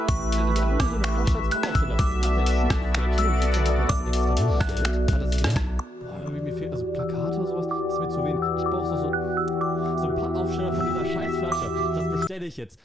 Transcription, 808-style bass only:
0, 0, Header, 1, 2, 480
1, 0, Start_track
1, 0, Key_signature, 1, "minor"
1, 0, Tempo, 476190
1, 86, Time_signature, 4, 2, 24, 8
1, 12369, End_track
2, 0, Start_track
2, 0, Title_t, "808-style bass"
2, 0, Program_c, 0, 38
2, 86, Note_on_c, 0, 33, 106
2, 777, Note_off_c, 0, 33, 0
2, 804, Note_on_c, 0, 33, 104
2, 1266, Note_off_c, 0, 33, 0
2, 1284, Note_on_c, 0, 33, 102
2, 1515, Note_off_c, 0, 33, 0
2, 1763, Note_on_c, 0, 33, 108
2, 1995, Note_off_c, 0, 33, 0
2, 2007, Note_on_c, 0, 35, 109
2, 2698, Note_off_c, 0, 35, 0
2, 2724, Note_on_c, 0, 35, 105
2, 3885, Note_off_c, 0, 35, 0
2, 3926, Note_on_c, 0, 35, 107
2, 4406, Note_on_c, 0, 47, 98
2, 4421, Note_off_c, 0, 35, 0
2, 4526, Note_on_c, 0, 35, 103
2, 4541, Note_off_c, 0, 47, 0
2, 4637, Note_off_c, 0, 35, 0
2, 4643, Note_on_c, 0, 35, 109
2, 5105, Note_off_c, 0, 35, 0
2, 5124, Note_on_c, 0, 35, 105
2, 5485, Note_on_c, 0, 47, 100
2, 5500, Note_off_c, 0, 35, 0
2, 5597, Note_off_c, 0, 47, 0
2, 5603, Note_on_c, 0, 35, 104
2, 5835, Note_off_c, 0, 35, 0
2, 12369, End_track
0, 0, End_of_file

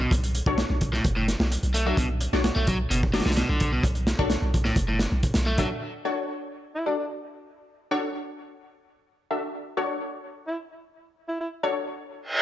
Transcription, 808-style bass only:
0, 0, Header, 1, 2, 480
1, 0, Start_track
1, 0, Key_signature, 2, "minor"
1, 0, Tempo, 465116
1, 122, Time_signature, 4, 2, 24, 8
1, 12812, End_track
2, 0, Start_track
2, 0, Title_t, "808-style bass"
2, 0, Program_c, 0, 38
2, 117, Note_on_c, 0, 35, 101
2, 437, Note_off_c, 0, 35, 0
2, 477, Note_on_c, 0, 35, 78
2, 665, Note_off_c, 0, 35, 0
2, 723, Note_on_c, 0, 35, 86
2, 1039, Note_off_c, 0, 35, 0
2, 1082, Note_on_c, 0, 30, 104
2, 1399, Note_off_c, 0, 30, 0
2, 1443, Note_on_c, 0, 35, 93
2, 1628, Note_off_c, 0, 35, 0
2, 1685, Note_on_c, 0, 35, 93
2, 1999, Note_off_c, 0, 35, 0
2, 2037, Note_on_c, 0, 35, 104
2, 2357, Note_off_c, 0, 35, 0
2, 2406, Note_on_c, 0, 35, 78
2, 2589, Note_off_c, 0, 35, 0
2, 2644, Note_on_c, 0, 35, 89
2, 2959, Note_off_c, 0, 35, 0
2, 3003, Note_on_c, 0, 30, 104
2, 3320, Note_off_c, 0, 30, 0
2, 3363, Note_on_c, 0, 35, 93
2, 3548, Note_off_c, 0, 35, 0
2, 3606, Note_on_c, 0, 35, 91
2, 3920, Note_off_c, 0, 35, 0
2, 3958, Note_on_c, 0, 35, 104
2, 4277, Note_off_c, 0, 35, 0
2, 4324, Note_on_c, 0, 35, 78
2, 4509, Note_off_c, 0, 35, 0
2, 4564, Note_on_c, 0, 35, 88
2, 4879, Note_off_c, 0, 35, 0
2, 4913, Note_on_c, 0, 30, 107
2, 5235, Note_off_c, 0, 30, 0
2, 5285, Note_on_c, 0, 35, 93
2, 5469, Note_off_c, 0, 35, 0
2, 5526, Note_on_c, 0, 35, 91
2, 5840, Note_off_c, 0, 35, 0
2, 12812, End_track
0, 0, End_of_file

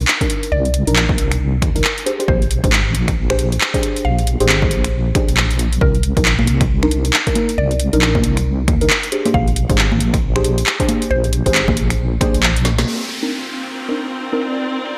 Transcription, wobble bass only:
0, 0, Header, 1, 2, 480
1, 0, Start_track
1, 0, Key_signature, -3, "minor"
1, 0, Tempo, 441176
1, 564, Time_signature, 4, 2, 24, 8
1, 16295, End_track
2, 0, Start_track
2, 0, Title_t, "Wobble bass"
2, 0, Program_c, 0, 39
2, 564, Note_on_c, 0, 36, 105
2, 908, Note_off_c, 0, 36, 0
2, 949, Note_on_c, 0, 34, 108
2, 1284, Note_on_c, 0, 36, 88
2, 1300, Note_off_c, 0, 34, 0
2, 1763, Note_on_c, 0, 39, 104
2, 1779, Note_off_c, 0, 36, 0
2, 1883, Note_off_c, 0, 39, 0
2, 1908, Note_on_c, 0, 36, 91
2, 1987, Note_off_c, 0, 36, 0
2, 2483, Note_on_c, 0, 34, 102
2, 2828, Note_off_c, 0, 34, 0
2, 2868, Note_on_c, 0, 32, 104
2, 3205, Note_on_c, 0, 34, 89
2, 3221, Note_off_c, 0, 32, 0
2, 3898, Note_off_c, 0, 34, 0
2, 4406, Note_on_c, 0, 34, 102
2, 4749, Note_off_c, 0, 34, 0
2, 4791, Note_on_c, 0, 32, 108
2, 5124, Note_on_c, 0, 34, 88
2, 5140, Note_off_c, 0, 32, 0
2, 5577, Note_off_c, 0, 34, 0
2, 5751, Note_on_c, 0, 34, 112
2, 6298, Note_off_c, 0, 34, 0
2, 6324, Note_on_c, 0, 36, 103
2, 6668, Note_off_c, 0, 36, 0
2, 6709, Note_on_c, 0, 34, 111
2, 7046, Note_on_c, 0, 36, 89
2, 7062, Note_off_c, 0, 34, 0
2, 7738, Note_off_c, 0, 36, 0
2, 8246, Note_on_c, 0, 36, 98
2, 8589, Note_off_c, 0, 36, 0
2, 8631, Note_on_c, 0, 34, 108
2, 8966, Note_on_c, 0, 36, 89
2, 8982, Note_off_c, 0, 34, 0
2, 9443, Note_on_c, 0, 39, 106
2, 9459, Note_off_c, 0, 36, 0
2, 9563, Note_off_c, 0, 39, 0
2, 9590, Note_on_c, 0, 36, 90
2, 9667, Note_off_c, 0, 36, 0
2, 10163, Note_on_c, 0, 34, 102
2, 10508, Note_off_c, 0, 34, 0
2, 10548, Note_on_c, 0, 32, 108
2, 10882, Note_on_c, 0, 34, 90
2, 10899, Note_off_c, 0, 32, 0
2, 11576, Note_off_c, 0, 34, 0
2, 12083, Note_on_c, 0, 34, 108
2, 12428, Note_off_c, 0, 34, 0
2, 12468, Note_on_c, 0, 32, 112
2, 12803, Note_on_c, 0, 34, 86
2, 12819, Note_off_c, 0, 32, 0
2, 13257, Note_off_c, 0, 34, 0
2, 13428, Note_on_c, 0, 34, 106
2, 13977, Note_off_c, 0, 34, 0
2, 16295, End_track
0, 0, End_of_file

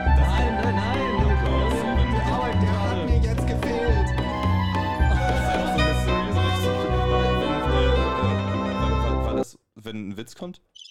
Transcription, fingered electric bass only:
0, 0, Header, 1, 2, 480
1, 0, Start_track
1, 0, Tempo, 542495
1, 70, Time_signature, 7, 3, 24, 8
1, 8343, End_track
2, 0, Start_track
2, 0, Title_t, "Fingered electric bass"
2, 0, Program_c, 0, 33
2, 66, Note_on_c, 0, 36, 97
2, 365, Note_off_c, 0, 36, 0
2, 568, Note_on_c, 0, 43, 75
2, 864, Note_off_c, 0, 43, 0
2, 1059, Note_on_c, 0, 36, 90
2, 1475, Note_off_c, 0, 36, 0
2, 1749, Note_on_c, 0, 35, 86
2, 2048, Note_off_c, 0, 35, 0
2, 2245, Note_on_c, 0, 42, 86
2, 2543, Note_off_c, 0, 42, 0
2, 2745, Note_on_c, 0, 35, 86
2, 3159, Note_off_c, 0, 35, 0
2, 3427, Note_on_c, 0, 35, 87
2, 3726, Note_off_c, 0, 35, 0
2, 3931, Note_on_c, 0, 42, 88
2, 4227, Note_off_c, 0, 42, 0
2, 4416, Note_on_c, 0, 35, 77
2, 4832, Note_off_c, 0, 35, 0
2, 5107, Note_on_c, 0, 35, 98
2, 5405, Note_off_c, 0, 35, 0
2, 5595, Note_on_c, 0, 42, 87
2, 5895, Note_off_c, 0, 42, 0
2, 6097, Note_on_c, 0, 35, 100
2, 6512, Note_off_c, 0, 35, 0
2, 6773, Note_on_c, 0, 36, 104
2, 7074, Note_off_c, 0, 36, 0
2, 7276, Note_on_c, 0, 43, 98
2, 7575, Note_off_c, 0, 43, 0
2, 7782, Note_on_c, 0, 36, 80
2, 8195, Note_off_c, 0, 36, 0
2, 8343, End_track
0, 0, End_of_file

